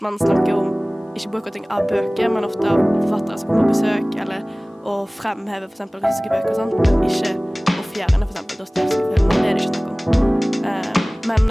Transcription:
0.20 E3 G3
0.28 B3 D4
0.35 F#4
1.77 B4 D5
1.91 G4 B4
2.18 F#4 A4
2.59 E4 G4
2.70 E3 G3
2.74 B3 D4 F#4
2.78 G#3
3.49 E3 A3
3.56 B3 C#4
3.64 G4
6.03 E5 G5
6.30 C#5 E5
6.44 A4 C#5
6.71 F#4 A4
6.78 E3
6.82 G3 B3, kick, closed hi-hat
6.89 D4 E4
7.00 F#4
7.13 closed hi-hat
7.25 closed hi-hat
7.55 closed hi-hat
7.66 finger snap, snare, closed hi-hat
7.95 closed hi-hat
8.09 kick, closed hi-hat
8.36 closed hi-hat
8.49 closed hi-hat
8.76 D4 F#4, snare, closed hi-hat
8.90 F#4 A4, closed hi-hat
9.17 E4 G4, kick, closed hi-hat
9.28 E3 G#3, finger snap, snare
9.32 B3 D4 F#4, closed hi-hat
9.59 closed hi-hat
9.74 closed hi-hat
9.99 closed hi-hat
10.06 E3 A3
10.13 B3, kick, closed hi-hat
10.18 C#4 G4
10.42 closed hi-hat
10.53 closed hi-hat
10.83 closed hi-hat
10.95 finger snap, snare, closed hi-hat
11.23 closed hi-hat
11.37 kick, closed hi-hat

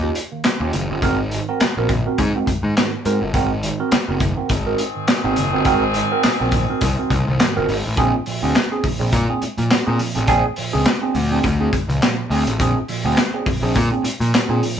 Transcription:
0.03 C#4 F4 G4
0.15 closed hi-hat
0.32 D#3 A#3
0.44 snare, clap, closed hi-hat
0.60 D#2 C#4 F4 G4
0.73 F#1 D#3 A#3, closed hi-hat
0.90 G1 C#4 F4 G4
1.02 G#1 C4 F#4 A#4, kick, closed hi-hat
1.31 G#2 D#3, closed hi-hat
1.48 C4 F#4 A#4
1.60 muted picked electric bass stroke, snare, clap, closed hi-hat
1.77 A#1 C4 F#4 A#4
1.89 G#2 D#3, kick, closed hi-hat
2.06 C4 F#4 A#4
2.18 G#2, kick, closed hi-hat
2.35 C4 F#4 A#4
2.47 muted picked electric bass stroke, kick, closed hi-hat
2.63 G#2 D#3
2.77 G#2 D#3, snare, clap, closed hi-hat
3.05 G#2 C4 F#4 A#4, closed hi-hat
3.22 G1 F#4 A#4
3.34 G#1 C4 F#4 A#4, kick, closed hi-hat
3.63 G#2 D#3, closed hi-hat
3.80 C4 F#4 A#4
3.91 muted picked electric bass stroke, snare, clap, closed hi-hat
4.08 F#1 C4 F#4 A#4
4.20 G#2 D#3, kick, closed hi-hat
4.37 C4 F#4 A#4
4.49 G#1 D#3 C4 G#4, kick, closed hi-hat
4.66 C4 F#4 A#4
4.78 closed hi-hat
4.95 G#2 D#3
5.08 snare, clap, closed hi-hat
5.24 G#1 C4 F#4 A#4
5.36 F#1 G#2 D#3, closed hi-hat
5.53 G1 C4 F#4 A#4
5.65 G#1 C4 F#4 A#4, kick, closed hi-hat
5.94 G#2 D#3, closed hi-hat
6.11 C4 F#4 A#4
6.23 muted picked electric bass stroke, snare, clap, closed hi-hat
6.40 A#1 C4 F#4 A#4
6.52 G#2 D#3, kick, closed hi-hat
6.70 C4 F#4 A#4
6.81 C2, kick, closed hi-hat
6.98 C4 F#4 A#4
7.10 C2, kick, closed hi-hat
7.27 C2 G#2 D#3
7.40 G#2 D#3, snare, clap, closed hi-hat
7.56 G1 C4 F#4 A#4
7.69 G#1 F#4 A#4, open hi-hat
7.86 A1
7.97 A#1 C4 D4 G#4, kick, closed hi-hat
8.26 A#2 F3, open hi-hat
8.42 D2 C4 D4 G#4
8.55 snare, clap, closed hi-hat
8.71 C4 D4 G#4
8.83 A#2 F3, muted picked electric bass stroke, kick, open hi-hat
8.99 A#1 C4 D4 G#4
9.12 A#2, kick, closed hi-hat
9.28 C4 D4 G#4
9.42 muted picked electric bass stroke, closed hi-hat
9.57 A#2 F3, closed hi-hat
9.70 snare, clap, closed hi-hat
9.86 A#2 C4 D4 G#4
9.99 A#2 F3, open hi-hat
10.15 A1 C4 D4 G#4, closed hi-hat
10.27 A#1 C4 D4 G#4, kick, closed hi-hat
10.56 A#2 F3, open hi-hat
10.73 C#2 C4 D4 G#4
10.85 snare, clap, closed hi-hat
11.01 C4 D4 G#4
11.15 D2 A#2 F3, open hi-hat
11.31 C4 D4 G#4
11.43 D2, kick, closed hi-hat
11.60 C4 D4 G#4
11.73 kick, closed hi-hat
11.89 C#2 A#2 F3, closed hi-hat
12.02 A#2 F3, snare, clap, closed hi-hat
12.30 D2 C4 D4 G#4, open hi-hat
12.47 A1 D4 G#4, closed hi-hat
12.60 A#1 C4 D4 G#4, kick, closed hi-hat
12.88 A#2 F3, open hi-hat
13.05 D2 C4 D4 G#4
13.17 snare, clap, closed hi-hat
13.34 C4 D4 G#4
13.46 A#2 F3, muted picked electric bass stroke, kick, open hi-hat
13.62 A#1 C4 D4 G#4
13.75 A#2, kick, closed hi-hat
13.91 C4 D4 G#4
14.03 muted picked electric bass stroke, closed hi-hat
14.20 A#2 F3, closed hi-hat
14.34 snare, clap, closed hi-hat
14.49 A#2 C4 D4 G#4
14.63 A#2 F3, open hi-hat

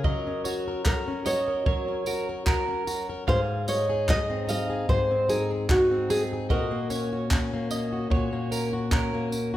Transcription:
Already playing: C#3 C#4 F4 A#4
0.04 F#3 A#4 D#5, kick
0.27 C#4
0.44 F#4 C#5, tambourine
0.68 A#4
0.85 F#4 A#4, kick, clap
1.08 C#4
1.26 F#4 C#5 D#5, tambourine
1.48 A#4
1.66 F#3 A#4 C#5, kick
1.88 C#4
2.06 F#4 A#4, tambourine
2.29 A#4
2.46 F#4 A#4, kick, clap
2.68 C#4
2.87 F#4, tambourine
3.09 A#4
3.27 G#2 G#4 C5 F5, kick
3.68 D#4 C#5 D#5, tambourine
3.90 G#4
4.08 D#4 D#5, kick, clap
4.30 C4
4.47 D#4 D#5 F5, tambourine
4.70 G#4
4.89 G#2 G#4 C5, kick
5.11 C4
5.29 D#4 G#4 A#4, tambourine
5.51 G#4
5.69 D#4 F#4, kick, clap
5.91 C4
6.10 D#4 G#4, tambourine
6.33 G#4
6.50 A#2 F#4 A#4 D#5, kick
6.71 A#3
6.90 C#4 C#5, tambourine
7.13 F#4
7.31 C#4, kick, clap
7.54 A#3
7.71 C#4 D#5, tambourine
7.92 F#4
8.10 A#2 F#4 C#5, kick
8.33 A#3
8.51 C#4 A#4, tambourine
8.73 F#4
8.91 C#4 A#4, kick, clap
9.14 A#3
9.32 C#4, tambourine

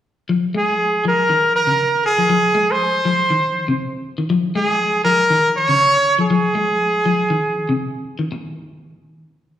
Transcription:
0.29 F3
0.54 G#3 G#4
1.05 F3 A#4
1.29 D#3
1.56 A#4
1.67 C#3
2.06 G#4
2.18 F3
2.30 F3
2.55 G#3
2.71 C5
3.05 F3
3.30 D#3
3.68 C3
4.18 D#3
4.30 F3
4.55 G#3 G#4
5.04 F3 A#4
5.30 D#3
5.57 C#5
5.69 C#3
6.19 F3 G#4
6.30 F3
6.55 G#3
7.06 F3
7.30 D#3
7.69 C3
8.19 D#3
8.32 muted clean electric guitar stroke

